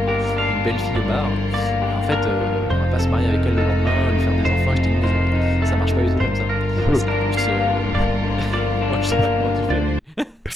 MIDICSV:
0, 0, Header, 1, 5, 480
1, 0, Start_track
1, 0, Key_signature, -2, "minor"
1, 0, Tempo, 583658
1, 782, Time_signature, 3, 2, 24, 8
1, 8217, End_track
2, 0, Start_track
2, 0, Title_t, "Clean electric guitar"
2, 0, Program_c, 0, 27
2, 0, Note_on_c, 0, 70, 52
2, 70, Note_off_c, 0, 70, 0
2, 70, Note_on_c, 0, 70, 52
2, 306, Note_off_c, 0, 70, 0
2, 314, Note_on_c, 0, 77, 58
2, 791, Note_on_c, 0, 74, 60
2, 1256, Note_off_c, 0, 74, 0
2, 1266, Note_on_c, 0, 74, 55
2, 1740, Note_off_c, 0, 74, 0
2, 1743, Note_on_c, 0, 70, 60
2, 2220, Note_off_c, 0, 70, 0
2, 2224, Note_on_c, 0, 72, 62
2, 2460, Note_on_c, 0, 69, 58
2, 2942, Note_off_c, 0, 69, 0
2, 2942, Note_on_c, 0, 69, 60
2, 3178, Note_off_c, 0, 77, 0
2, 3181, Note_off_c, 0, 69, 0
2, 3181, Note_on_c, 0, 75, 61
2, 3658, Note_off_c, 0, 75, 0
2, 3661, Note_off_c, 0, 72, 0
2, 3661, Note_on_c, 0, 72, 61
2, 4132, Note_off_c, 0, 72, 0
2, 4142, Note_on_c, 0, 72, 59
2, 4621, Note_off_c, 0, 72, 0
2, 4624, Note_on_c, 0, 69, 56
2, 5101, Note_on_c, 0, 72, 63
2, 5102, Note_off_c, 0, 69, 0
2, 5340, Note_on_c, 0, 70, 57
2, 5341, Note_off_c, 0, 72, 0
2, 5825, Note_off_c, 0, 70, 0
2, 5825, Note_on_c, 0, 70, 55
2, 6060, Note_off_c, 0, 70, 0
2, 6064, Note_on_c, 0, 77, 59
2, 6536, Note_on_c, 0, 74, 62
2, 7016, Note_off_c, 0, 74, 0
2, 7020, Note_on_c, 0, 74, 59
2, 7499, Note_on_c, 0, 70, 58
2, 7980, Note_off_c, 0, 70, 0
2, 7981, Note_off_c, 0, 74, 0
2, 7981, Note_on_c, 0, 74, 66
2, 8217, Note_off_c, 0, 74, 0
2, 8217, Note_off_c, 0, 77, 0
2, 8217, End_track
3, 0, Start_track
3, 0, Title_t, "String section"
3, 0, Program_c, 1, 48
3, 0, Note_on_c, 1, 55, 49
3, 0, Note_on_c, 1, 65, 47
3, 0, Note_on_c, 1, 70, 57
3, 2184, Note_off_c, 1, 65, 0
3, 2185, Note_off_c, 1, 55, 0
3, 2186, Note_off_c, 1, 70, 0
3, 2209, Note_on_c, 1, 53, 57
3, 2213, Note_on_c, 1, 63, 49
3, 2215, Note_on_c, 1, 69, 58
3, 5065, Note_off_c, 1, 53, 0
3, 5068, Note_off_c, 1, 63, 0
3, 5069, Note_off_c, 1, 69, 0
3, 5087, Note_on_c, 1, 65, 52
3, 5087, Note_on_c, 1, 70, 59
3, 5090, Note_on_c, 1, 55, 52
3, 7946, Note_off_c, 1, 65, 0
3, 7946, Note_off_c, 1, 70, 0
3, 7947, Note_off_c, 1, 55, 0
3, 7972, Note_on_c, 1, 62, 55
3, 7979, Note_on_c, 1, 72, 68
3, 7982, Note_on_c, 1, 53, 56
3, 8217, Note_off_c, 1, 53, 0
3, 8217, Note_off_c, 1, 62, 0
3, 8217, Note_off_c, 1, 72, 0
3, 8217, End_track
4, 0, Start_track
4, 0, Title_t, "Clean electric guitar"
4, 0, Program_c, 2, 27
4, 0, Note_on_c, 2, 43, 52
4, 0, Note_on_c, 2, 50, 45
4, 0, Note_on_c, 2, 58, 48
4, 61, Note_on_c, 2, 67, 52
4, 298, Note_on_c, 2, 62, 49
4, 539, Note_off_c, 2, 43, 0
4, 540, Note_on_c, 2, 53, 45
4, 772, Note_on_c, 2, 43, 52
4, 781, Note_off_c, 2, 50, 0
4, 1014, Note_on_c, 2, 50, 47
4, 1021, Note_off_c, 2, 58, 0
4, 1260, Note_off_c, 2, 67, 0
4, 1262, Note_on_c, 2, 58, 52
4, 1495, Note_on_c, 2, 67, 51
4, 1499, Note_off_c, 2, 62, 0
4, 1743, Note_on_c, 2, 62, 48
4, 1975, Note_off_c, 2, 53, 0
4, 1976, Note_off_c, 2, 43, 0
4, 1979, Note_on_c, 2, 53, 51
4, 2217, Note_off_c, 2, 50, 0
4, 2217, Note_off_c, 2, 67, 0
4, 2220, Note_on_c, 2, 41, 52
4, 2221, Note_off_c, 2, 58, 0
4, 2222, Note_off_c, 2, 62, 0
4, 2462, Note_on_c, 2, 48, 45
4, 2695, Note_off_c, 2, 53, 0
4, 2698, Note_on_c, 2, 51, 52
4, 2936, Note_on_c, 2, 63, 53
4, 3169, Note_on_c, 2, 57, 54
4, 3411, Note_off_c, 2, 48, 0
4, 3420, Note_off_c, 2, 41, 0
4, 3421, Note_on_c, 2, 48, 49
4, 3665, Note_on_c, 2, 41, 57
4, 3887, Note_off_c, 2, 48, 0
4, 3897, Note_on_c, 2, 48, 46
4, 3899, Note_off_c, 2, 51, 0
4, 4138, Note_off_c, 2, 63, 0
4, 4143, Note_on_c, 2, 51, 50
4, 4374, Note_off_c, 2, 57, 0
4, 4378, Note_on_c, 2, 63, 52
4, 4619, Note_on_c, 2, 57, 48
4, 4854, Note_off_c, 2, 48, 0
4, 4863, Note_off_c, 2, 41, 0
4, 4864, Note_on_c, 2, 48, 48
4, 5099, Note_off_c, 2, 57, 0
4, 5099, Note_off_c, 2, 63, 0
4, 5101, Note_on_c, 2, 43, 52
4, 5102, Note_off_c, 2, 48, 0
4, 5102, Note_off_c, 2, 51, 0
4, 5344, Note_on_c, 2, 50, 46
4, 5577, Note_on_c, 2, 53, 51
4, 5817, Note_on_c, 2, 62, 52
4, 6061, Note_on_c, 2, 58, 50
4, 6287, Note_off_c, 2, 50, 0
4, 6296, Note_on_c, 2, 50, 50
4, 6301, Note_off_c, 2, 43, 0
4, 6531, Note_on_c, 2, 43, 58
4, 6757, Note_off_c, 2, 50, 0
4, 6767, Note_on_c, 2, 50, 49
4, 7013, Note_off_c, 2, 53, 0
4, 7016, Note_on_c, 2, 53, 52
4, 7249, Note_off_c, 2, 62, 0
4, 7252, Note_on_c, 2, 62, 57
4, 7261, Note_off_c, 2, 58, 0
4, 7493, Note_on_c, 2, 58, 52
4, 7721, Note_off_c, 2, 50, 0
4, 7731, Note_on_c, 2, 50, 53
4, 7736, Note_off_c, 2, 43, 0
4, 7957, Note_off_c, 2, 50, 0
4, 7967, Note_on_c, 2, 50, 59
4, 7977, Note_off_c, 2, 58, 0
4, 8203, Note_off_c, 2, 53, 0
4, 8217, Note_off_c, 2, 50, 0
4, 8217, Note_off_c, 2, 62, 0
4, 8217, End_track
5, 0, Start_track
5, 0, Title_t, "Fingered electric bass"
5, 0, Program_c, 3, 33
5, 0, Note_on_c, 3, 31, 54
5, 751, Note_off_c, 3, 31, 0
5, 779, Note_on_c, 3, 31, 55
5, 2190, Note_off_c, 3, 31, 0
5, 2223, Note_on_c, 3, 29, 56
5, 3632, Note_off_c, 3, 29, 0
5, 3660, Note_on_c, 3, 29, 54
5, 5071, Note_off_c, 3, 29, 0
5, 5103, Note_on_c, 3, 31, 58
5, 6513, Note_off_c, 3, 31, 0
5, 6537, Note_on_c, 3, 31, 55
5, 7951, Note_off_c, 3, 31, 0
5, 7978, Note_on_c, 3, 38, 62
5, 8217, Note_off_c, 3, 38, 0
5, 8217, End_track
0, 0, End_of_file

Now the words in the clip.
une belle fille au bar. En fait, euh, on va pas se marier avec elle le lendemain, lui faire des enfants, acheter une maison. Ça marche pas du tout comme ça. On peut. C'est plus. euh, Moi, je sais pas comment tu fais, mais.